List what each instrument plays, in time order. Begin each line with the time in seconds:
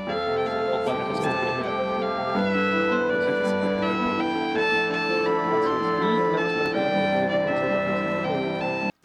Already playing: upright piano G3 B3 D4, fiddle D5
0.07 upright piano F2, string section G3 F4 A4, flute A4, fiddle F5
0.27 upright piano C3
0.38 fiddle G5
0.45 upright piano A3, fiddle F5
0.67 upright piano C4
0.86 upright piano A3, flute G4, fiddle G5
1.06 upright piano C3
1.24 upright piano F2, fiddle A5
1.43 upright piano C3
1.60 upright piano A3, fiddle G5
1.78 upright piano C4
1.97 upright piano A3
2.02 fiddle F5
2.17 upright piano C3
2.34 upright piano G2, string section E4 B4, flute B4
2.38 fiddle E5
2.55 upright piano D3
2.73 upright piano E3
2.90 upright piano B3, fiddle C5
3.09 upright piano E3, fiddle D5
3.27 upright piano D3
3.43 upright piano G2
3.62 upright piano D3
3.81 upright piano E3, fiddle E5
3.99 upright piano B3
4.16 upright piano E3, fiddle G5
4.35 upright piano D3
4.54 upright piano D2, string section F3 D5, flute A4, fiddle A5
4.71 upright piano A2
4.89 upright piano D3, fiddle A5
5.09 upright piano F3
5.25 upright piano D3, fiddle B5
5.44 upright piano A2
5.63 upright piano D2, fiddle C6
5.80 upright piano A2
5.98 upright piano D3
6.02 fiddle B5
6.17 upright piano F3
6.37 upright piano D3, fiddle A5
6.55 upright piano A2
6.73 upright piano C2, string section E3 D4 C5, flute D5, fiddle G5
6.93 upright piano G2
7.12 upright piano C3
7.29 upright piano E3, fiddle D5
7.47 upright piano C3, fiddle E5
7.68 upright piano G2
7.86 upright piano C2
8.06 upright piano G2
8.24 upright piano C3, fiddle G5
8.44 upright piano E3
8.61 upright piano C3, fiddle A5
8.82 upright piano G2